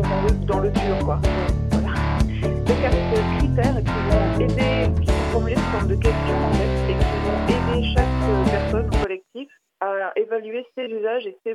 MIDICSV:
0, 0, Header, 1, 5, 480
1, 0, Start_track
1, 0, Tempo, 480384
1, 1244, Time_signature, 4, 2, 24, 8
1, 9035, End_track
2, 0, Start_track
2, 0, Title_t, "Upright piano"
2, 0, Program_c, 0, 0
2, 503, Note_on_c, 0, 67, 82
2, 515, Note_on_c, 0, 71, 75
2, 515, Note_on_c, 0, 78, 72
2, 525, Note_on_c, 0, 74, 91
2, 742, Note_off_c, 0, 78, 0
2, 759, Note_on_c, 0, 79, 78
2, 984, Note_off_c, 0, 79, 0
2, 1005, Note_on_c, 0, 83, 79
2, 1089, Note_off_c, 0, 67, 0
2, 1095, Note_off_c, 0, 71, 0
2, 1100, Note_off_c, 0, 74, 0
2, 1221, Note_on_c, 0, 66, 84
2, 1228, Note_off_c, 0, 83, 0
2, 1232, Note_on_c, 0, 69, 77
2, 1235, Note_on_c, 0, 74, 94
2, 2000, Note_off_c, 0, 66, 0
2, 2006, Note_off_c, 0, 69, 0
2, 2007, Note_off_c, 0, 74, 0
2, 2416, Note_on_c, 0, 66, 84
2, 2431, Note_on_c, 0, 69, 79
2, 2441, Note_on_c, 0, 74, 96
2, 2894, Note_off_c, 0, 69, 0
2, 2907, Note_on_c, 0, 65, 89
2, 2909, Note_on_c, 0, 69, 82
2, 2910, Note_off_c, 0, 66, 0
2, 2922, Note_off_c, 0, 74, 0
2, 2924, Note_on_c, 0, 72, 103
2, 3683, Note_off_c, 0, 65, 0
2, 3684, Note_off_c, 0, 69, 0
2, 3692, Note_off_c, 0, 72, 0
2, 4105, Note_on_c, 0, 64, 91
2, 4118, Note_on_c, 0, 69, 82
2, 4130, Note_on_c, 0, 73, 98
2, 4306, Note_off_c, 0, 64, 0
2, 4313, Note_off_c, 0, 69, 0
2, 4319, Note_off_c, 0, 73, 0
2, 4343, Note_on_c, 0, 64, 86
2, 4352, Note_on_c, 0, 69, 79
2, 4365, Note_on_c, 0, 73, 98
2, 4929, Note_off_c, 0, 64, 0
2, 4934, Note_off_c, 0, 69, 0
2, 4940, Note_off_c, 0, 73, 0
2, 5062, Note_on_c, 0, 66, 83
2, 5074, Note_on_c, 0, 69, 77
2, 5081, Note_on_c, 0, 74, 90
2, 5265, Note_off_c, 0, 66, 0
2, 5271, Note_off_c, 0, 69, 0
2, 5274, Note_off_c, 0, 74, 0
2, 5303, Note_on_c, 0, 66, 76
2, 5311, Note_on_c, 0, 69, 66
2, 5324, Note_on_c, 0, 74, 75
2, 6081, Note_off_c, 0, 66, 0
2, 6086, Note_off_c, 0, 69, 0
2, 6092, Note_off_c, 0, 74, 0
2, 6266, Note_on_c, 0, 66, 84
2, 6273, Note_on_c, 0, 69, 78
2, 6283, Note_on_c, 0, 74, 90
2, 6496, Note_on_c, 0, 67, 92
2, 6506, Note_on_c, 0, 72, 77
2, 6511, Note_on_c, 0, 79, 95
2, 6515, Note_off_c, 0, 66, 0
2, 6519, Note_off_c, 0, 69, 0
2, 6524, Note_off_c, 0, 74, 0
2, 6894, Note_off_c, 0, 67, 0
2, 6899, Note_off_c, 0, 72, 0
2, 6902, Note_off_c, 0, 79, 0
2, 6979, Note_on_c, 0, 69, 87
2, 6985, Note_on_c, 0, 74, 79
2, 6998, Note_on_c, 0, 78, 95
2, 7184, Note_off_c, 0, 69, 0
2, 7187, Note_off_c, 0, 74, 0
2, 7193, Note_off_c, 0, 78, 0
2, 7233, Note_on_c, 0, 69, 76
2, 7244, Note_on_c, 0, 74, 66
2, 7249, Note_on_c, 0, 78, 84
2, 7956, Note_on_c, 0, 67, 89
2, 7959, Note_off_c, 0, 69, 0
2, 7965, Note_off_c, 0, 74, 0
2, 7967, Note_off_c, 0, 78, 0
2, 7968, Note_on_c, 0, 72, 83
2, 7976, Note_on_c, 0, 79, 100
2, 8152, Note_off_c, 0, 67, 0
2, 8158, Note_off_c, 0, 72, 0
2, 8162, Note_off_c, 0, 79, 0
2, 8191, Note_on_c, 0, 67, 79
2, 8201, Note_on_c, 0, 72, 74
2, 8207, Note_on_c, 0, 76, 92
2, 8438, Note_off_c, 0, 67, 0
2, 8443, Note_off_c, 0, 72, 0
2, 8446, Note_off_c, 0, 76, 0
2, 8448, Note_on_c, 0, 69, 90
2, 8449, Note_on_c, 0, 74, 82
2, 8463, Note_on_c, 0, 78, 98
2, 8830, Note_off_c, 0, 69, 0
2, 8831, Note_off_c, 0, 74, 0
2, 8838, Note_off_c, 0, 78, 0
2, 8925, Note_on_c, 0, 69, 84
2, 8935, Note_on_c, 0, 74, 78
2, 8950, Note_on_c, 0, 78, 93
2, 9035, Note_off_c, 0, 69, 0
2, 9035, Note_off_c, 0, 74, 0
2, 9035, Note_off_c, 0, 78, 0
2, 9035, End_track
3, 0, Start_track
3, 0, Title_t, "Overdriven electric guitar"
3, 0, Program_c, 1, 29
3, 37, Note_on_c, 1, 43, 90
3, 44, Note_on_c, 1, 50, 101
3, 47, Note_on_c, 1, 55, 88
3, 264, Note_off_c, 1, 43, 0
3, 270, Note_off_c, 1, 50, 0
3, 271, Note_off_c, 1, 55, 0
3, 276, Note_on_c, 1, 43, 71
3, 284, Note_on_c, 1, 50, 72
3, 496, Note_off_c, 1, 43, 0
3, 500, Note_off_c, 1, 50, 0
3, 515, Note_on_c, 1, 43, 77
3, 520, Note_on_c, 1, 50, 84
3, 730, Note_off_c, 1, 43, 0
3, 738, Note_off_c, 1, 50, 0
3, 742, Note_on_c, 1, 43, 101
3, 753, Note_on_c, 1, 50, 99
3, 757, Note_on_c, 1, 55, 99
3, 978, Note_off_c, 1, 43, 0
3, 984, Note_off_c, 1, 50, 0
3, 986, Note_off_c, 1, 55, 0
3, 1002, Note_on_c, 1, 43, 71
3, 1007, Note_on_c, 1, 50, 78
3, 1219, Note_off_c, 1, 43, 0
3, 1221, Note_off_c, 1, 50, 0
3, 1245, Note_on_c, 1, 38, 89
3, 1250, Note_on_c, 1, 45, 86
3, 1255, Note_on_c, 1, 50, 97
3, 1461, Note_off_c, 1, 38, 0
3, 1465, Note_off_c, 1, 45, 0
3, 1473, Note_on_c, 1, 38, 73
3, 1475, Note_off_c, 1, 50, 0
3, 1477, Note_on_c, 1, 45, 79
3, 1694, Note_off_c, 1, 38, 0
3, 1696, Note_off_c, 1, 45, 0
3, 1714, Note_on_c, 1, 38, 70
3, 1721, Note_on_c, 1, 45, 80
3, 1932, Note_off_c, 1, 38, 0
3, 1938, Note_off_c, 1, 45, 0
3, 1944, Note_on_c, 1, 38, 93
3, 1951, Note_on_c, 1, 45, 99
3, 1958, Note_on_c, 1, 50, 106
3, 2179, Note_off_c, 1, 38, 0
3, 2183, Note_off_c, 1, 45, 0
3, 2186, Note_off_c, 1, 50, 0
3, 2199, Note_on_c, 1, 38, 71
3, 2209, Note_on_c, 1, 45, 77
3, 2417, Note_off_c, 1, 38, 0
3, 2422, Note_off_c, 1, 45, 0
3, 2434, Note_on_c, 1, 38, 82
3, 2445, Note_on_c, 1, 45, 92
3, 2655, Note_off_c, 1, 38, 0
3, 2660, Note_off_c, 1, 45, 0
3, 2675, Note_on_c, 1, 38, 106
3, 2680, Note_on_c, 1, 45, 91
3, 2688, Note_on_c, 1, 50, 100
3, 2905, Note_off_c, 1, 38, 0
3, 2907, Note_off_c, 1, 45, 0
3, 2911, Note_off_c, 1, 50, 0
3, 2927, Note_on_c, 1, 41, 84
3, 2930, Note_on_c, 1, 48, 91
3, 2934, Note_on_c, 1, 53, 101
3, 3128, Note_off_c, 1, 41, 0
3, 3137, Note_off_c, 1, 48, 0
3, 3140, Note_on_c, 1, 41, 88
3, 3141, Note_off_c, 1, 53, 0
3, 3149, Note_on_c, 1, 48, 83
3, 3153, Note_on_c, 1, 53, 89
3, 3368, Note_off_c, 1, 41, 0
3, 3373, Note_off_c, 1, 48, 0
3, 3380, Note_on_c, 1, 41, 76
3, 3383, Note_off_c, 1, 53, 0
3, 3385, Note_on_c, 1, 48, 85
3, 3604, Note_off_c, 1, 41, 0
3, 3610, Note_off_c, 1, 48, 0
3, 3616, Note_on_c, 1, 41, 75
3, 3621, Note_on_c, 1, 48, 79
3, 3842, Note_off_c, 1, 41, 0
3, 3848, Note_off_c, 1, 48, 0
3, 3854, Note_on_c, 1, 41, 90
3, 3863, Note_on_c, 1, 48, 97
3, 3867, Note_on_c, 1, 53, 99
3, 4094, Note_off_c, 1, 41, 0
3, 4099, Note_off_c, 1, 48, 0
3, 4101, Note_off_c, 1, 53, 0
3, 4109, Note_on_c, 1, 45, 88
3, 4110, Note_on_c, 1, 52, 93
3, 4117, Note_on_c, 1, 57, 100
3, 4335, Note_off_c, 1, 45, 0
3, 4337, Note_off_c, 1, 52, 0
3, 4346, Note_off_c, 1, 57, 0
3, 4347, Note_on_c, 1, 45, 79
3, 4349, Note_on_c, 1, 52, 90
3, 4571, Note_off_c, 1, 45, 0
3, 4572, Note_off_c, 1, 52, 0
3, 4586, Note_on_c, 1, 45, 100
3, 4594, Note_on_c, 1, 52, 95
3, 4598, Note_on_c, 1, 57, 111
3, 4820, Note_off_c, 1, 45, 0
3, 4824, Note_off_c, 1, 52, 0
3, 4826, Note_off_c, 1, 57, 0
3, 4844, Note_on_c, 1, 45, 65
3, 4845, Note_on_c, 1, 52, 77
3, 5060, Note_off_c, 1, 45, 0
3, 5060, Note_off_c, 1, 52, 0
3, 5075, Note_on_c, 1, 38, 81
3, 5082, Note_on_c, 1, 45, 83
3, 5085, Note_on_c, 1, 50, 89
3, 5309, Note_off_c, 1, 38, 0
3, 5314, Note_off_c, 1, 45, 0
3, 5317, Note_off_c, 1, 50, 0
3, 5321, Note_on_c, 1, 38, 67
3, 5326, Note_on_c, 1, 45, 69
3, 5514, Note_off_c, 1, 38, 0
3, 5517, Note_off_c, 1, 45, 0
3, 5559, Note_on_c, 1, 41, 86
3, 5564, Note_on_c, 1, 48, 85
3, 5568, Note_on_c, 1, 53, 96
3, 5794, Note_off_c, 1, 41, 0
3, 5797, Note_off_c, 1, 48, 0
3, 5799, Note_off_c, 1, 53, 0
3, 5801, Note_on_c, 1, 38, 58
3, 5805, Note_on_c, 1, 45, 67
3, 5994, Note_off_c, 1, 38, 0
3, 5996, Note_off_c, 1, 45, 0
3, 6037, Note_on_c, 1, 38, 83
3, 6043, Note_on_c, 1, 45, 83
3, 6046, Note_on_c, 1, 50, 94
3, 6513, Note_off_c, 1, 38, 0
3, 6516, Note_off_c, 1, 45, 0
3, 6518, Note_off_c, 1, 50, 0
3, 6522, Note_on_c, 1, 48, 96
3, 6529, Note_on_c, 1, 55, 104
3, 6530, Note_on_c, 1, 60, 100
3, 6988, Note_off_c, 1, 48, 0
3, 6992, Note_on_c, 1, 38, 81
3, 6997, Note_off_c, 1, 55, 0
3, 7000, Note_off_c, 1, 60, 0
3, 7000, Note_on_c, 1, 45, 88
3, 7009, Note_on_c, 1, 50, 99
3, 7461, Note_off_c, 1, 38, 0
3, 7465, Note_on_c, 1, 41, 86
3, 7466, Note_off_c, 1, 45, 0
3, 7470, Note_on_c, 1, 48, 81
3, 7473, Note_off_c, 1, 50, 0
3, 7477, Note_on_c, 1, 53, 95
3, 7708, Note_off_c, 1, 41, 0
3, 7710, Note_off_c, 1, 48, 0
3, 7713, Note_off_c, 1, 53, 0
3, 7724, Note_on_c, 1, 38, 60
3, 7734, Note_on_c, 1, 45, 69
3, 7916, Note_off_c, 1, 38, 0
3, 7921, Note_off_c, 1, 45, 0
3, 7966, Note_on_c, 1, 48, 88
3, 7975, Note_on_c, 1, 55, 83
3, 7978, Note_on_c, 1, 60, 96
3, 8438, Note_off_c, 1, 48, 0
3, 8443, Note_off_c, 1, 55, 0
3, 8444, Note_off_c, 1, 60, 0
3, 8445, Note_on_c, 1, 38, 95
3, 8452, Note_on_c, 1, 45, 111
3, 8459, Note_on_c, 1, 50, 105
3, 8678, Note_off_c, 1, 38, 0
3, 8681, Note_off_c, 1, 45, 0
3, 8685, Note_off_c, 1, 50, 0
3, 8690, Note_on_c, 1, 38, 61
3, 8700, Note_on_c, 1, 45, 69
3, 8879, Note_off_c, 1, 38, 0
3, 8884, Note_off_c, 1, 45, 0
3, 8929, Note_on_c, 1, 38, 88
3, 8936, Note_on_c, 1, 45, 88
3, 8939, Note_on_c, 1, 50, 105
3, 9035, Note_off_c, 1, 38, 0
3, 9035, Note_off_c, 1, 45, 0
3, 9035, Note_off_c, 1, 50, 0
3, 9035, End_track
4, 0, Start_track
4, 0, Title_t, "Fingered electric bass"
4, 0, Program_c, 2, 33
4, 45, Note_on_c, 2, 31, 88
4, 264, Note_off_c, 2, 31, 0
4, 287, Note_on_c, 2, 31, 95
4, 505, Note_off_c, 2, 31, 0
4, 525, Note_on_c, 2, 31, 81
4, 744, Note_off_c, 2, 31, 0
4, 763, Note_on_c, 2, 31, 96
4, 982, Note_off_c, 2, 31, 0
4, 1000, Note_on_c, 2, 26, 90
4, 1221, Note_off_c, 2, 26, 0
4, 1245, Note_on_c, 2, 26, 93
4, 1464, Note_off_c, 2, 26, 0
4, 1486, Note_on_c, 2, 26, 89
4, 1704, Note_off_c, 2, 26, 0
4, 1714, Note_on_c, 2, 26, 93
4, 1937, Note_off_c, 2, 26, 0
4, 1960, Note_on_c, 2, 26, 93
4, 2180, Note_off_c, 2, 26, 0
4, 2200, Note_on_c, 2, 26, 97
4, 2642, Note_off_c, 2, 26, 0
4, 2662, Note_on_c, 2, 28, 93
4, 2891, Note_off_c, 2, 28, 0
4, 2922, Note_on_c, 2, 29, 90
4, 3142, Note_off_c, 2, 29, 0
4, 3146, Note_on_c, 2, 29, 92
4, 3373, Note_off_c, 2, 29, 0
4, 3394, Note_on_c, 2, 29, 89
4, 3617, Note_off_c, 2, 29, 0
4, 3630, Note_on_c, 2, 33, 94
4, 3855, Note_off_c, 2, 33, 0
4, 3874, Note_on_c, 2, 29, 95
4, 4097, Note_off_c, 2, 29, 0
4, 4117, Note_on_c, 2, 33, 92
4, 4339, Note_off_c, 2, 33, 0
4, 4352, Note_on_c, 2, 33, 88
4, 4576, Note_off_c, 2, 33, 0
4, 4604, Note_on_c, 2, 33, 90
4, 4823, Note_off_c, 2, 33, 0
4, 4843, Note_on_c, 2, 28, 89
4, 5063, Note_off_c, 2, 28, 0
4, 5077, Note_on_c, 2, 26, 88
4, 5303, Note_off_c, 2, 26, 0
4, 5318, Note_on_c, 2, 26, 79
4, 5544, Note_off_c, 2, 26, 0
4, 5555, Note_on_c, 2, 29, 90
4, 5782, Note_off_c, 2, 29, 0
4, 5792, Note_on_c, 2, 26, 80
4, 6021, Note_off_c, 2, 26, 0
4, 6043, Note_on_c, 2, 26, 93
4, 6490, Note_off_c, 2, 26, 0
4, 6518, Note_on_c, 2, 36, 93
4, 6967, Note_off_c, 2, 36, 0
4, 7008, Note_on_c, 2, 26, 96
4, 7453, Note_off_c, 2, 26, 0
4, 7480, Note_on_c, 2, 29, 98
4, 7706, Note_off_c, 2, 29, 0
4, 7727, Note_on_c, 2, 26, 84
4, 7949, Note_off_c, 2, 26, 0
4, 7972, Note_on_c, 2, 36, 96
4, 8415, Note_off_c, 2, 36, 0
4, 8451, Note_on_c, 2, 26, 99
4, 8671, Note_off_c, 2, 26, 0
4, 8693, Note_on_c, 2, 26, 82
4, 8912, Note_off_c, 2, 26, 0
4, 8927, Note_on_c, 2, 26, 92
4, 9035, Note_off_c, 2, 26, 0
4, 9035, End_track
5, 0, Start_track
5, 0, Title_t, "Drums"
5, 30, Note_on_c, 9, 82, 73
5, 44, Note_on_c, 9, 51, 66
5, 130, Note_off_c, 9, 82, 0
5, 143, Note_off_c, 9, 51, 0
5, 285, Note_on_c, 9, 82, 88
5, 286, Note_on_c, 9, 36, 111
5, 286, Note_on_c, 9, 51, 88
5, 385, Note_off_c, 9, 82, 0
5, 386, Note_off_c, 9, 36, 0
5, 386, Note_off_c, 9, 51, 0
5, 402, Note_on_c, 9, 82, 25
5, 501, Note_off_c, 9, 82, 0
5, 518, Note_on_c, 9, 82, 66
5, 527, Note_on_c, 9, 51, 65
5, 618, Note_off_c, 9, 82, 0
5, 627, Note_off_c, 9, 51, 0
5, 644, Note_on_c, 9, 82, 26
5, 744, Note_off_c, 9, 82, 0
5, 757, Note_on_c, 9, 51, 83
5, 760, Note_on_c, 9, 38, 104
5, 765, Note_on_c, 9, 82, 81
5, 857, Note_off_c, 9, 51, 0
5, 860, Note_off_c, 9, 38, 0
5, 865, Note_off_c, 9, 82, 0
5, 999, Note_on_c, 9, 82, 62
5, 1005, Note_on_c, 9, 51, 69
5, 1099, Note_off_c, 9, 82, 0
5, 1105, Note_off_c, 9, 51, 0
5, 1226, Note_on_c, 9, 82, 85
5, 1245, Note_on_c, 9, 36, 112
5, 1245, Note_on_c, 9, 51, 99
5, 1326, Note_off_c, 9, 82, 0
5, 1345, Note_off_c, 9, 36, 0
5, 1345, Note_off_c, 9, 51, 0
5, 1371, Note_on_c, 9, 38, 31
5, 1471, Note_off_c, 9, 38, 0
5, 1474, Note_on_c, 9, 82, 71
5, 1485, Note_on_c, 9, 36, 80
5, 1486, Note_on_c, 9, 51, 70
5, 1574, Note_off_c, 9, 82, 0
5, 1585, Note_off_c, 9, 36, 0
5, 1586, Note_off_c, 9, 51, 0
5, 1703, Note_on_c, 9, 82, 95
5, 1723, Note_on_c, 9, 51, 100
5, 1726, Note_on_c, 9, 38, 103
5, 1803, Note_off_c, 9, 82, 0
5, 1823, Note_off_c, 9, 51, 0
5, 1826, Note_off_c, 9, 38, 0
5, 1829, Note_on_c, 9, 82, 26
5, 1929, Note_off_c, 9, 82, 0
5, 1956, Note_on_c, 9, 82, 70
5, 1960, Note_on_c, 9, 51, 72
5, 2056, Note_off_c, 9, 82, 0
5, 2060, Note_off_c, 9, 51, 0
5, 2183, Note_on_c, 9, 82, 94
5, 2200, Note_on_c, 9, 51, 98
5, 2202, Note_on_c, 9, 36, 108
5, 2283, Note_off_c, 9, 82, 0
5, 2300, Note_off_c, 9, 51, 0
5, 2301, Note_off_c, 9, 36, 0
5, 2421, Note_on_c, 9, 82, 70
5, 2441, Note_on_c, 9, 51, 69
5, 2521, Note_off_c, 9, 82, 0
5, 2541, Note_off_c, 9, 51, 0
5, 2548, Note_on_c, 9, 82, 26
5, 2648, Note_off_c, 9, 82, 0
5, 2664, Note_on_c, 9, 82, 86
5, 2682, Note_on_c, 9, 51, 86
5, 2685, Note_on_c, 9, 38, 103
5, 2764, Note_off_c, 9, 82, 0
5, 2782, Note_off_c, 9, 51, 0
5, 2785, Note_off_c, 9, 38, 0
5, 2803, Note_on_c, 9, 38, 31
5, 2903, Note_off_c, 9, 38, 0
5, 2904, Note_on_c, 9, 82, 65
5, 2919, Note_on_c, 9, 36, 106
5, 2919, Note_on_c, 9, 51, 67
5, 3004, Note_off_c, 9, 82, 0
5, 3019, Note_off_c, 9, 36, 0
5, 3019, Note_off_c, 9, 51, 0
5, 3149, Note_on_c, 9, 82, 97
5, 3155, Note_on_c, 9, 51, 97
5, 3249, Note_off_c, 9, 82, 0
5, 3255, Note_off_c, 9, 51, 0
5, 3273, Note_on_c, 9, 82, 29
5, 3373, Note_off_c, 9, 82, 0
5, 3385, Note_on_c, 9, 82, 73
5, 3397, Note_on_c, 9, 36, 87
5, 3399, Note_on_c, 9, 51, 69
5, 3485, Note_off_c, 9, 82, 0
5, 3497, Note_off_c, 9, 36, 0
5, 3499, Note_off_c, 9, 51, 0
5, 3517, Note_on_c, 9, 82, 29
5, 3617, Note_off_c, 9, 82, 0
5, 3629, Note_on_c, 9, 82, 99
5, 3637, Note_on_c, 9, 51, 95
5, 3640, Note_on_c, 9, 38, 113
5, 3729, Note_off_c, 9, 82, 0
5, 3737, Note_off_c, 9, 51, 0
5, 3740, Note_off_c, 9, 38, 0
5, 3749, Note_on_c, 9, 82, 26
5, 3849, Note_off_c, 9, 82, 0
5, 3864, Note_on_c, 9, 82, 70
5, 3877, Note_on_c, 9, 51, 68
5, 3964, Note_off_c, 9, 82, 0
5, 3977, Note_off_c, 9, 51, 0
5, 4098, Note_on_c, 9, 82, 90
5, 4117, Note_on_c, 9, 36, 108
5, 4118, Note_on_c, 9, 48, 63
5, 4198, Note_off_c, 9, 82, 0
5, 4217, Note_off_c, 9, 36, 0
5, 4218, Note_off_c, 9, 48, 0
5, 4223, Note_on_c, 9, 82, 25
5, 4236, Note_on_c, 9, 48, 59
5, 4323, Note_off_c, 9, 82, 0
5, 4335, Note_on_c, 9, 82, 70
5, 4336, Note_off_c, 9, 48, 0
5, 4435, Note_off_c, 9, 82, 0
5, 4478, Note_on_c, 9, 38, 69
5, 4577, Note_off_c, 9, 38, 0
5, 4577, Note_on_c, 9, 82, 80
5, 4601, Note_on_c, 9, 38, 78
5, 4677, Note_off_c, 9, 82, 0
5, 4701, Note_off_c, 9, 38, 0
5, 4816, Note_on_c, 9, 82, 64
5, 4844, Note_on_c, 9, 43, 96
5, 4916, Note_off_c, 9, 82, 0
5, 4936, Note_on_c, 9, 82, 27
5, 4944, Note_off_c, 9, 43, 0
5, 4963, Note_on_c, 9, 43, 87
5, 5036, Note_off_c, 9, 82, 0
5, 5056, Note_on_c, 9, 82, 115
5, 5063, Note_off_c, 9, 43, 0
5, 5081, Note_on_c, 9, 36, 107
5, 5081, Note_on_c, 9, 49, 124
5, 5156, Note_off_c, 9, 82, 0
5, 5181, Note_off_c, 9, 36, 0
5, 5181, Note_off_c, 9, 49, 0
5, 5298, Note_on_c, 9, 82, 84
5, 5397, Note_off_c, 9, 82, 0
5, 5547, Note_on_c, 9, 82, 105
5, 5562, Note_on_c, 9, 46, 65
5, 5565, Note_on_c, 9, 38, 110
5, 5647, Note_off_c, 9, 82, 0
5, 5662, Note_off_c, 9, 46, 0
5, 5665, Note_off_c, 9, 38, 0
5, 5792, Note_on_c, 9, 82, 73
5, 5892, Note_off_c, 9, 82, 0
5, 5917, Note_on_c, 9, 82, 28
5, 6017, Note_off_c, 9, 82, 0
5, 6027, Note_on_c, 9, 82, 104
5, 6044, Note_on_c, 9, 36, 109
5, 6045, Note_on_c, 9, 46, 63
5, 6127, Note_off_c, 9, 82, 0
5, 6144, Note_off_c, 9, 36, 0
5, 6145, Note_off_c, 9, 46, 0
5, 6268, Note_on_c, 9, 82, 73
5, 6368, Note_off_c, 9, 82, 0
5, 6400, Note_on_c, 9, 82, 28
5, 6500, Note_off_c, 9, 82, 0
5, 6520, Note_on_c, 9, 82, 93
5, 6526, Note_on_c, 9, 46, 56
5, 6529, Note_on_c, 9, 38, 97
5, 6620, Note_off_c, 9, 82, 0
5, 6626, Note_off_c, 9, 46, 0
5, 6629, Note_off_c, 9, 38, 0
5, 6644, Note_on_c, 9, 82, 28
5, 6744, Note_off_c, 9, 82, 0
5, 6758, Note_on_c, 9, 82, 68
5, 6858, Note_off_c, 9, 82, 0
5, 6991, Note_on_c, 9, 82, 93
5, 7009, Note_on_c, 9, 36, 106
5, 7013, Note_on_c, 9, 46, 60
5, 7090, Note_off_c, 9, 82, 0
5, 7109, Note_off_c, 9, 36, 0
5, 7113, Note_off_c, 9, 46, 0
5, 7236, Note_on_c, 9, 82, 73
5, 7336, Note_off_c, 9, 82, 0
5, 7359, Note_on_c, 9, 82, 28
5, 7459, Note_off_c, 9, 82, 0
5, 7467, Note_on_c, 9, 82, 96
5, 7487, Note_on_c, 9, 46, 59
5, 7490, Note_on_c, 9, 38, 105
5, 7567, Note_off_c, 9, 82, 0
5, 7587, Note_off_c, 9, 46, 0
5, 7590, Note_off_c, 9, 38, 0
5, 7724, Note_on_c, 9, 82, 76
5, 7824, Note_off_c, 9, 82, 0
5, 7848, Note_on_c, 9, 82, 26
5, 7948, Note_off_c, 9, 82, 0
5, 7958, Note_on_c, 9, 82, 91
5, 7968, Note_on_c, 9, 46, 55
5, 7971, Note_on_c, 9, 36, 106
5, 8058, Note_off_c, 9, 82, 0
5, 8068, Note_off_c, 9, 46, 0
5, 8071, Note_off_c, 9, 36, 0
5, 8206, Note_on_c, 9, 82, 75
5, 8306, Note_off_c, 9, 82, 0
5, 8324, Note_on_c, 9, 82, 27
5, 8424, Note_off_c, 9, 82, 0
5, 8435, Note_on_c, 9, 82, 89
5, 8451, Note_on_c, 9, 46, 54
5, 8454, Note_on_c, 9, 38, 103
5, 8535, Note_off_c, 9, 82, 0
5, 8551, Note_off_c, 9, 46, 0
5, 8554, Note_off_c, 9, 38, 0
5, 8556, Note_on_c, 9, 82, 27
5, 8656, Note_off_c, 9, 82, 0
5, 8672, Note_on_c, 9, 82, 70
5, 8772, Note_off_c, 9, 82, 0
5, 8910, Note_on_c, 9, 82, 98
5, 8928, Note_on_c, 9, 49, 99
5, 8930, Note_on_c, 9, 36, 99
5, 9010, Note_off_c, 9, 82, 0
5, 9028, Note_off_c, 9, 49, 0
5, 9030, Note_off_c, 9, 36, 0
5, 9035, End_track
0, 0, End_of_file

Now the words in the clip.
dans le dans le dur quoi. Ouais voilà. Des cartes critères qui vont aider qui sont formulées sous forme de questions en fait et qui vont aider chaque euh, personne ou collectif à évaluer ses usages et ses